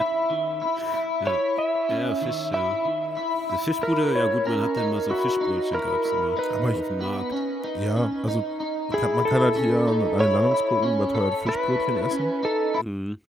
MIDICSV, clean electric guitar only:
0, 0, Header, 1, 2, 480
1, 0, Start_track
1, 0, Tempo, 638298
1, 946, Time_signature, 4, 2, 24, 8
1, 9644, End_track
2, 0, Start_track
2, 0, Title_t, "Clean electric guitar"
2, 0, Program_c, 0, 27
2, 0, Note_on_c, 0, 64, 82
2, 225, Note_off_c, 0, 64, 0
2, 225, Note_on_c, 0, 51, 66
2, 463, Note_on_c, 0, 64, 68
2, 465, Note_off_c, 0, 51, 0
2, 696, Note_off_c, 0, 64, 0
2, 705, Note_on_c, 0, 64, 69
2, 935, Note_off_c, 0, 64, 0
2, 944, Note_on_c, 0, 64, 82
2, 1420, Note_on_c, 0, 61, 73
2, 1425, Note_off_c, 0, 64, 0
2, 1663, Note_off_c, 0, 61, 0
2, 1665, Note_on_c, 0, 51, 66
2, 1904, Note_on_c, 0, 64, 81
2, 1905, Note_off_c, 0, 51, 0
2, 2142, Note_on_c, 0, 51, 61
2, 2145, Note_off_c, 0, 64, 0
2, 2382, Note_on_c, 0, 64, 73
2, 2384, Note_off_c, 0, 51, 0
2, 2619, Note_off_c, 0, 64, 0
2, 2628, Note_on_c, 0, 64, 68
2, 2860, Note_off_c, 0, 64, 0
2, 2869, Note_on_c, 0, 64, 87
2, 3347, Note_off_c, 0, 64, 0
2, 3349, Note_on_c, 0, 61, 77
2, 3585, Note_off_c, 0, 61, 0
2, 3588, Note_on_c, 0, 63, 70
2, 3827, Note_off_c, 0, 63, 0
2, 3831, Note_on_c, 0, 64, 81
2, 4068, Note_on_c, 0, 63, 65
2, 4069, Note_off_c, 0, 64, 0
2, 4307, Note_off_c, 0, 63, 0
2, 4309, Note_on_c, 0, 64, 65
2, 4542, Note_off_c, 0, 64, 0
2, 4551, Note_on_c, 0, 64, 70
2, 4788, Note_off_c, 0, 64, 0
2, 4788, Note_on_c, 0, 63, 91
2, 5266, Note_off_c, 0, 63, 0
2, 5269, Note_on_c, 0, 59, 70
2, 5502, Note_off_c, 0, 59, 0
2, 5505, Note_on_c, 0, 61, 68
2, 5743, Note_off_c, 0, 61, 0
2, 5746, Note_on_c, 0, 63, 76
2, 5985, Note_off_c, 0, 63, 0
2, 5988, Note_on_c, 0, 61, 60
2, 6223, Note_off_c, 0, 61, 0
2, 6226, Note_on_c, 0, 63, 71
2, 6458, Note_off_c, 0, 63, 0
2, 6467, Note_on_c, 0, 63, 67
2, 6707, Note_off_c, 0, 63, 0
2, 6707, Note_on_c, 0, 64, 97
2, 7186, Note_off_c, 0, 64, 0
2, 7187, Note_on_c, 0, 61, 88
2, 7423, Note_off_c, 0, 61, 0
2, 7426, Note_on_c, 0, 63, 78
2, 7665, Note_on_c, 0, 64, 89
2, 7666, Note_off_c, 0, 63, 0
2, 7896, Note_off_c, 0, 64, 0
2, 7905, Note_on_c, 0, 64, 71
2, 8141, Note_on_c, 0, 61, 82
2, 8146, Note_off_c, 0, 64, 0
2, 8381, Note_on_c, 0, 69, 82
2, 8384, Note_off_c, 0, 61, 0
2, 8619, Note_off_c, 0, 69, 0
2, 8623, Note_on_c, 0, 64, 103
2, 9104, Note_off_c, 0, 64, 0
2, 9104, Note_on_c, 0, 61, 89
2, 9344, Note_off_c, 0, 61, 0
2, 9347, Note_on_c, 0, 63, 83
2, 9584, Note_on_c, 0, 64, 94
2, 9586, Note_off_c, 0, 63, 0
2, 9644, Note_off_c, 0, 64, 0
2, 9644, End_track
0, 0, End_of_file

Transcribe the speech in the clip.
ja. ja, Fisch, ja. Die Fischbude, ja gut, man hatte immer so Fischbrötchen, gab es immer Aber ich, auf dem Markt. ja, also kann, man kann halt hier an, an den Landungsbrücken überteuert Fischbrötchen essen. Mhm.